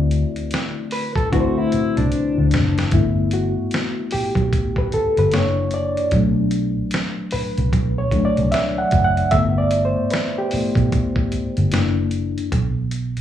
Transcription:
Already playing: fingered electric bass D2, reed electric piano D3 A3 C4 E4 F#4 B4 D5
0.11 closed hi-hat
0.36 closed hi-hat
0.51 snare, closed hi-hat
0.91 clean electric guitar B4, open hi-hat
1.16 clean electric guitar A4, kick, closed hi-hat
1.31 reed electric piano D3 A3 C4 E4 F#4 B4, clean electric guitar F#4, kick, closed hi-hat
1.40 reed electric piano C5
1.58 clean electric guitar E4
1.72 muted fingered electric bass stroke, closed hi-hat
1.97 fingered electric bass C2, clean electric guitar D4, closed hi-hat
2.12 closed hi-hat
2.38 fingered electric bass D2
2.51 fingered electric bass F#1, snare, closed hi-hat
2.78 snare, closed hi-hat
2.91 fingered electric bass G1, reed electric piano E3 A3 B3 E4, kick, closed hi-hat
3.31 reed electric piano F#4, closed hi-hat
3.71 snare, closed hi-hat
4.11 reed electric piano G4, muted fingered electric bass stroke, open hi-hat
4.35 fingered electric bass B1, kick, closed hi-hat
4.53 kick, closed hi-hat
4.76 reed electric piano B4, kick
4.92 reed electric piano A4, muted fingered electric bass stroke, closed hi-hat
5.17 fingered electric bass G1, reed electric piano B4, closed hi-hat
5.32 fingered electric bass F#1, reed electric piano E3 A#3 D4 C#5, snare, closed hi-hat
5.71 reed electric piano D5, closed hi-hat
5.97 closed hi-hat
6.11 fingered electric bass B1, reed electric piano F#3 A3 D4, kick, closed hi-hat
6.51 closed hi-hat
6.91 snare, closed hi-hat
7.31 reed electric piano B4, muted fingered electric bass stroke, open hi-hat
7.58 fingered electric bass C2, closed hi-hat
7.73 fingered electric bass B1, kick, closed hi-hat
7.98 reed electric piano C#5
8.11 reed electric piano F#3 A3 D4, kick, closed hi-hat
8.25 reed electric piano D5
8.37 fingered electric bass C2, closed hi-hat
8.52 reed electric piano E5, snare, closed hi-hat
8.78 reed electric piano F#5
8.91 fingered electric bass F#1, kick, closed hi-hat
9.04 reed electric piano F#5
9.17 closed hi-hat
9.31 fingered electric bass G1, reed electric piano E3 A3 B3 E5, kick, closed hi-hat
9.58 reed electric piano D5
9.71 closed hi-hat
9.85 reed electric piano C5
10.10 reed electric piano B4, snare, closed hi-hat
10.38 reed electric piano G4
10.51 reed electric piano E3 A3 B3, muted fingered electric bass stroke, open hi-hat
10.75 fingered electric bass B1, kick, closed hi-hat
10.92 kick, closed hi-hat
11.16 kick
11.32 muted fingered electric bass stroke, closed hi-hat
11.57 fingered electric bass G1, closed hi-hat
11.72 fingered electric bass F#1, reed electric piano E3 A#3 D4, snare, closed hi-hat
12.11 closed hi-hat
12.38 closed hi-hat
12.52 fingered electric bass B1, kick, closed hi-hat
12.91 closed hi-hat
13.17 closed hi-hat

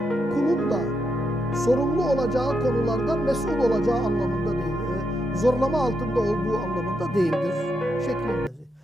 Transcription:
Already playing: sub bass G#1, ambient pad A#2 D#3 G#3 C#4 F4, felt piano B4
0.10 felt piano A#4
0.58 felt piano G#4
1.52 felt piano F4
2.50 felt piano G#4
2.98 felt piano G#4
3.47 felt piano A#4
7.33 sub bass G#1, ambient pad A#2, felt piano C#5
7.81 felt piano B4
8.28 felt piano A#4

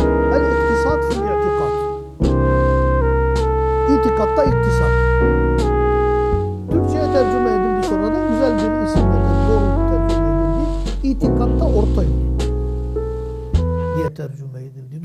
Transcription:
Already playing: upright bass C#2, grand piano E3 B3 C#4
0.00 grand piano D#4 G#4, flugelhorn A#4
1.10 brush sweep, snare, hi-hat pedal
1.15 flugelhorn G#4
2.20 upright bass C2, grand piano E3 A#3 C4 D4, brush sweep, snare
2.24 grand piano G4, flugelhorn C5
3.02 flugelhorn A#4
3.35 brush sweep, snare, hi-hat pedal
3.41 flugelhorn A4
4.46 upright bass B1, brush sweep
4.51 flugelhorn A#4
5.20 grand piano D#3 A#3 B3 C#4 F#4
5.58 brush sweep, snare, hi-hat pedal
5.62 flugelhorn G#4
6.32 upright bass F#2
6.68 upright bass F#1, grand piano B3 C#4 D#4 G#4, brush sweep
6.75 flugelhorn F#4
7.82 brush sweep, snare, hi-hat pedal
7.88 flugelhorn D#4
8.58 snare
8.94 upright bass F#1, grand piano E3 F#3 A3 C#4 F#4, brush sweep, snare
9.01 flugelhorn C#4
9.77 flugelhorn E4
10.09 brush sweep, snare, hi-hat pedal
10.85 snare
11.21 upright bass B1, grand piano D#3 A3 B3 C4, brush sweep
11.26 grand piano F#4
12.38 grand piano G#4, brush sweep, snare, hi-hat pedal
12.96 grand piano A4
13.53 upright bass E2, brush sweep, snare
13.59 flugelhorn B4

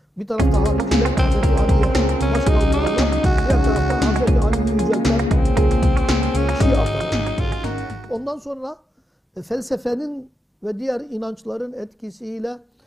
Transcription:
0.39 picked electric bass C#2, synth keys C#3 C4 C#4 F4 G#4, clean electric guitar C#4, kick, closed hi-hat
0.54 closed hi-hat
0.65 synth keys C4 C#4 F4 G#4, muted clean electric guitar stroke, closed hi-hat
0.80 clean electric guitar A#3, closed hi-hat
0.90 picked electric bass C#2, synth keys C4 C#4 F4 G#4, muted clean electric guitar stroke, snare, closed hi-hat
1.05 clean electric guitar C4, closed hi-hat
1.16 picked electric bass C#2, clean electric guitar G#3, synth keys C4 C#4 F4 A#4, tenor saxophone C4, kick, closed hi-hat
1.32 closed hi-hat
1.42 picked electric bass C#2, clean electric guitar A#3, synth keys C4 C#4 F4 A#4, kick, closed hi-hat
1.57 muted clean electric guitar stroke, closed hi-hat
1.68 picked electric bass C#2, synth keys C4 C#4 F4 G#4, kick, closed hi-hat
1.83 clean electric guitar C4, closed hi-hat
1.94 picked electric bass C#2, synth keys C4 C#4 F4 G#4, clean electric guitar C4, snare, closed hi-hat
2.09 muted clean electric guitar stroke, closed hi-hat
2.20 picked electric bass C#2, synth keys C4 C#4 F4 G#4, tenor saxophone C#4, closed hi-hat
2.35 clean electric guitar A#3, closed hi-hat
2.46 picked electric bass C#2, synth keys C#3 C#4 D#4 F#4 G#4, clean electric guitar G#3, tenor saxophone D#4, kick, closed hi-hat
2.61 closed hi-hat
2.72 synth keys C#4 D#4 F#4 G#4, tenor saxophone D#4, muted clean electric guitar stroke, closed hi-hat
2.86 clean electric guitar F3, closed hi-hat
2.98 picked electric bass C#2, synth keys C#4 D#4 F#4 G#4, snare, closed hi-hat
3.12 clean electric guitar F#3, closed hi-hat
3.24 picked electric bass C#2, synth keys C#4 D#4 F#4 G#4, tenor saxophone F#4, muted clean electric guitar stroke, kick, closed hi-hat
3.38 clean electric guitar G#3, closed hi-hat
3.50 picked electric bass C#2, clean electric guitar G#3, synth keys C#4 D#4 F#4 G#4, tenor saxophone F#4, kick, closed hi-hat
3.64 closed hi-hat
3.75 picked electric bass C#2, synth keys C#4 D#4 F#4 G#4, muted clean electric guitar stroke, closed hi-hat
3.90 clean electric guitar A#3, closed hi-hat
4.01 picked electric bass C#2, synth keys C#4 D#4 F#4 G#4, muted clean electric guitar stroke, snare, closed hi-hat
4.16 clean electric guitar G#3, closed hi-hat
4.27 picked electric bass C#2, synth keys C#3 A#3 C#4 F4 G#4, clean electric guitar F3, kick, closed hi-hat
4.42 closed hi-hat
4.53 clean electric guitar A#3, closed hi-hat
4.67 closed hi-hat
4.79 synth keys A#3 C#4 F4 G#4, muted clean electric guitar stroke, closed hi-hat
4.93 clean electric guitar G#3, closed hi-hat
5.04 picked electric bass C#2, synth keys A#3 C#4 F4 G#4, muted clean electric guitar stroke, snare, closed hi-hat
5.19 clean electric guitar A#3, closed hi-hat
5.30 picked electric bass C#2, clean electric guitar G#3, synth keys A#3 C#4 F4 G#4, tenor saxophone C4, kick, closed hi-hat
5.45 closed hi-hat
5.56 picked electric bass C#2, synth keys A#3 C#4 F4 G#4, clean electric guitar A#3, kick, closed hi-hat
5.71 muted clean electric guitar stroke, closed hi-hat
5.82 picked electric bass C#2, synth keys A#3 C#4 F4 G#4, kick, closed hi-hat
5.97 clean electric guitar C#4, closed hi-hat
6.08 picked electric bass C#2, synth keys A#3 C#4 F4 G#4, clean electric guitar C#4, snare, closed hi-hat
6.23 muted clean electric guitar stroke, closed hi-hat
6.34 picked electric bass C#2, synth keys A#3 C#4 F4 G#4, tenor saxophone C#4, closed hi-hat
6.49 clean electric guitar A#3, closed hi-hat
6.60 picked electric bass G#1, synth keys G#2 C#4 D#4 F#4 G#4, clean electric guitar G#3, tenor saxophone D#4, kick, closed hi-hat
6.75 closed hi-hat
6.86 synth keys C#4 D#4 F#4 G#4, muted clean electric guitar stroke, closed hi-hat
7.00 clean electric guitar F3, closed hi-hat
7.12 picked electric bass G#1, synth keys C#4 D#4 F#4 G#4, snare, closed hi-hat
7.26 clean electric guitar F#3, closed hi-hat
7.38 picked electric bass G#1, synth keys C#4 D#4 F#4 G#4, tenor saxophone F4, muted clean electric guitar stroke, kick, closed hi-hat
7.52 clean electric guitar G#3, closed hi-hat
7.63 picked electric bass G#1, clean electric guitar G#3, synth keys C#4 D#4 F#4 A#4, tenor saxophone F#4, snare, closed hi-hat
7.78 closed hi-hat
7.89 picked electric bass G#1, synth keys C#4 D#4 F#4 A#4, muted clean electric guitar stroke, closed hi-hat, high tom
8.04 clean electric guitar A#3, closed hi-hat, high tom
8.15 picked electric bass G#1, synth keys C#4 D#4 F#4 A#4, muted clean electric guitar stroke, closed hi-hat, mid tom
8.30 clean electric guitar G#3, closed hi-hat
8.40 picked electric bass G#1, clean electric guitar F#3, synth keys C#4 D#4 F#4 G#4, closed hi-hat, floor tom
8.56 closed hi-hat, floor tom

